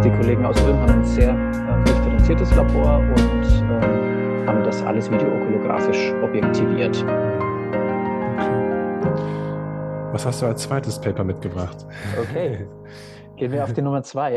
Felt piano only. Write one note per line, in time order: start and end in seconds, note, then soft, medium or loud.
0.00 0.90 G#2 medium
0.00 0.56 G#3 medium
0.00 0.56 D#4 medium
0.00 0.89 G4 medium
0.00 0.56 C5 loud
0.56 0.88 G#3 medium
0.56 0.88 D#4 medium
0.56 0.87 C5 medium
0.88 1.82 A#2 medium
0.88 1.77 A#3 medium
0.88 1.77 C#4 medium
0.88 1.77 C5 medium
1.86 2.45 A#3 medium
1.86 2.45 C#4 medium
1.86 2.45 C5 medium
2.51 3.10 A#3 medium
2.51 3.10 C#4 medium
2.51 3.10 C5 medium
3.16 3.76 A#3 medium
3.16 3.76 C#4 medium
3.16 3.76 A#4 medium
3.82 4.75 A#2 medium
3.82 4.41 G3 medium
3.82 4.41 D#4 medium
3.82 4.41 C5 loud
4.47 5.06 G3 medium
4.47 5.06 D#4 medium
4.47 5.06 C5 medium
5.12 5.71 G3 medium
5.12 5.71 D#4 medium
5.12 5.72 C5 medium
5.77 6.36 G3 medium
5.77 6.36 D#4 medium
5.77 6.36 G4 medium
6.42 7.36 A#2 medium
6.42 7.02 G3 medium
6.42 7.02 D#4 medium
6.42 7.02 F4 medium
7.08 7.67 G3 medium
7.08 7.67 D#4 medium
7.08 7.67 D#5 medium
7.40 7.71 C6 medium
7.73 8.32 G3 medium
7.73 8.32 D#4 medium
7.73 8.32 C5 medium
7.73 7.88 A#5 medium
7.89 8.04 G5 soft
8.05 8.20 A#5 medium
8.22 8.37 G#5 soft
8.38 8.97 G3 medium
8.38 8.97 D#4 medium
8.38 8.97 G4 medium
8.38 8.68 G5 medium
8.71 9.01 F5 soft
9.01 13.10 G#1 medium
9.01 13.09 G#3 medium
9.01 13.10 D#4 medium
9.01 13.11 C5 medium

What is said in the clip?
Die Kollegen aus Ulm haben ein sehr ähm, differenziertes Labor und ähm, haben das alles videookolographisch objektiviert. Hm. Okay. Was hast du als zweites Paper mitgebracht? Okay. Gehen wir auf die Nummer zwei.